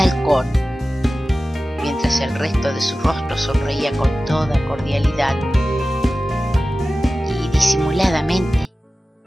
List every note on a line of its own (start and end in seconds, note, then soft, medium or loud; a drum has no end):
0.00 0.25 C2 medium
0.00 0.26 G4 medium
0.04 0.30 C3 medium
0.04 0.30 G3 medium
0.04 0.30 C4 medium
0.04 0.29 D#4 loud
0.04 0.28 F4 medium
0.04 0.28 G4 loud
0.04 kick loud
0.04 snare medium
0.04 closed hi-hat medium
0.29 0.73 A#1 loud
0.29 0.55 G#3 medium
0.29 0.54 C4 soft
0.29 0.55 D#4 medium
0.29 0.54 F4 medium
0.29 0.55 G4 medium
0.29 open hi-hat medium
0.54 0.80 G3 medium
0.54 0.80 C4 medium
0.54 0.79 D#4 medium
0.54 0.78 G4 medium
0.54 kick loud
0.54 closed hi-hat medium
0.79 1.23 C2 medium
0.79 1.05 C4 soft
0.79 1.05 D#4 medium
0.79 1.04 G4 medium
0.79 open hi-hat medium
1.04 1.30 C3 medium
1.04 1.30 G3 medium
1.04 1.31 C4 medium
1.04 1.30 D#4 medium
1.04 1.28 G4 medium
1.04 1.29 G#4 medium
1.04 kick loud
1.04 snare loud
1.04 closed hi-hat medium
1.29 1.93 D#2 loud
1.29 1.54 A#3 soft
1.29 1.55 D#4 medium
1.29 1.55 G4 medium
1.29 kick medium
1.29 open hi-hat medium
1.54 1.80 D#3 medium
1.54 1.80 F3 medium
1.54 1.80 A#3 medium
1.54 1.79 D#4 medium
1.54 1.78 G4 medium
1.54 1.79 A#4 medium
1.54 closed hi-hat medium
1.78 2.04 A#3 soft
1.78 2.04 D#4 soft
1.78 2.04 G4 soft
1.78 2.26 A#4 loud
1.78 open hi-hat medium
2.03 2.26 D#2 medium
2.03 2.30 D#3 medium
2.03 2.30 F3 medium
2.03 2.30 A#3 medium
2.03 2.30 D#4 medium
2.03 2.29 F4 medium
2.03 2.29 G4 medium
2.03 kick medium
2.03 snare medium
2.03 closed hi-hat medium
2.29 3.01 G2 medium
2.29 2.55 G#3 medium
2.29 2.54 A#3 soft
2.29 2.55 D#4 soft
2.29 2.55 F4 medium
2.29 2.55 G4 soft
2.29 open hi-hat medium
2.54 2.80 F3 medium
2.54 2.80 A#3 medium
2.54 2.80 D#4 medium
2.54 3.06 F4 medium
2.54 2.79 G4 medium
2.54 kick medium
2.54 closed hi-hat medium
2.79 3.04 A#3 soft
2.79 3.04 D#4 soft
2.79 3.04 G4 medium
2.79 open hi-hat medium
3.04 3.26 D#2 medium
3.04 3.30 D#3 medium
3.04 3.30 F3 medium
3.04 3.30 A#3 medium
3.04 3.30 D#4 medium
3.04 3.28 G4 medium
3.04 3.30 G4 medium
3.04 3.29 A#4 medium
3.04 kick loud
3.04 snare loud
3.04 closed hi-hat medium
3.29 3.51 G#1 medium
3.29 3.55 C4 soft
3.29 3.55 D#4 soft
3.29 3.54 G#4 medium
3.29 4.26 G#4 medium
3.29 3.55 A#4 soft
3.29 open hi-hat medium
3.54 3.76 G#1 medium
3.54 3.80 G#3 medium
3.54 3.80 C4 medium
3.54 3.79 D#4 medium
3.54 3.78 A#4 medium
3.54 kick loud
3.54 snare soft
3.79 4.05 A#3 soft
3.79 4.04 C4 soft
3.79 4.04 D#4 soft
3.79 4.05 G4 medium
3.79 4.05 A#4 soft
3.79 snare medium
3.91 4.24 G#1 medium
3.91 snare medium
4.04 4.30 G#3 medium
4.04 4.30 C4 medium
4.04 4.29 D#4 loud
4.04 4.30 F4 medium
4.04 4.27 A#4 loud
4.04 kick loud
4.04 high tom medium
4.29 4.72 G1 medium
4.29 4.55 A#3 medium
4.29 4.53 C4 soft
4.29 4.54 D#4 medium
4.29 4.55 G4 medium
4.29 4.54 A#4 medium
4.29 high tom medium
4.42 mid tom medium
4.54 4.80 G#3 medium
4.54 4.80 C4 medium
4.54 4.80 D#4 medium
4.54 5.02 G#4 medium
4.54 4.78 A#4 medium
4.54 kick medium
4.54 mid tom medium
4.79 5.22 G#1 medium
4.79 5.04 C4 soft
4.79 5.05 D#4 medium
4.79 5.05 A#4 medium
4.79 mid tom medium
4.92 mid tom medium
5.04 5.30 G#3 medium
5.04 5.30 C4 medium
5.04 5.29 D#4 medium
5.04 5.29 A#4 medium
5.04 5.30 C5 medium
5.04 kick loud
5.04 mid tom medium
5.29 5.55 C4 soft
5.29 5.54 D#4 soft
5.29 5.42 G#4 medium
5.29 5.55 G#4 medium
5.29 5.55 A#4 medium
5.29 floor tom medium
5.41 5.54 A#4 medium
5.41 floor tom medium
5.54 5.97 C2 medium
5.54 5.80 C3 medium
5.54 5.80 G3 medium
5.54 5.80 A#3 medium
5.54 5.79 D#4 medium
5.54 5.78 G4 medium
5.54 5.79 A#4 loud
5.54 5.78 C5 medium
5.54 kick loud
5.54 crash medium
5.79 6.04 A#3 soft
5.79 6.05 D#4 soft
5.79 6.04 G4 soft
5.79 6.56 C5 medium
5.79 open hi-hat medium
6.03 6.26 G1 medium
6.03 6.29 G3 medium
6.03 6.30 A#3 medium
6.03 6.28 D#4 medium
6.03 6.30 F4 medium
6.03 6.27 G4 medium
6.03 kick loud
6.03 snare loud
6.03 closed hi-hat medium
6.29 6.51 A#1 medium
6.29 6.56 G#3 medium
6.29 6.53 A#3 soft
6.29 6.54 D#4 soft
6.29 6.55 F4 medium
6.29 6.54 G4 soft
6.29 open hi-hat medium
6.54 6.76 G1 medium
6.54 6.79 C3 medium
6.54 6.80 G3 medium
6.54 6.80 A#3 medium
6.54 6.80 D#4 medium
6.54 6.78 G4 medium
6.54 6.81 A#4 medium
6.54 kick loud
6.54 closed hi-hat medium
6.79 7.01 D2 medium
6.79 7.03 A#3 soft
6.79 7.03 D#4 soft
6.79 7.04 G4 soft
6.79 7.37 G4 medium
6.79 open hi-hat medium
7.03 7.26 D#2 medium
7.03 7.29 G3 medium
7.03 7.29 A#3 medium
7.03 7.30 D#4 medium
7.03 7.28 G4 medium
7.03 7.30 A#4 medium
7.03 kick medium
7.03 snare loud
7.03 closed hi-hat medium
7.28 7.50 A#1 medium
7.28 7.52 A#3 soft
7.28 7.53 D#4 soft
7.28 7.53 G4 medium
7.28 open hi-hat medium
7.37 7.54 F4 medium
7.53 7.97 C2 medium
7.53 7.79 C3 medium
7.53 7.79 G3 medium
7.53 7.79 A#3 medium
7.53 7.79 D#4 medium
7.53 7.78 G4 medium
7.53 8.65 G4 medium
7.53 7.80 A#4 medium
7.53 kick loud
7.53 closed hi-hat medium
7.79 8.04 A#3 soft
7.79 8.04 D#4 soft
7.79 8.04 G4 soft
7.79 open hi-hat medium
8.03 8.26 G1 medium
8.03 8.30 G3 medium
8.03 8.30 A#3 medium
8.03 8.30 D#4 medium
8.03 8.28 F4 medium
8.03 8.29 G4 medium
8.03 kick medium
8.03 snare loud
8.03 closed hi-hat medium
8.29 8.50 A#1 medium
8.29 8.55 G#3 medium
8.29 8.55 A#3 medium
8.29 8.55 D#4 medium
8.29 8.54 F4 medium
8.29 8.55 G4 medium
8.29 open hi-hat medium
8.53 8.65 G1 medium
8.53 8.65 C3 medium
8.53 8.65 G3 medium
8.53 8.65 A#3 medium
8.53 8.65 D#4 loud
8.53 8.65 G4 loud
8.53 kick loud
8.53 closed hi-hat medium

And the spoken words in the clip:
halcón, mientras el resto de su rostro sonreía con toda cordialidad y disimuladamente,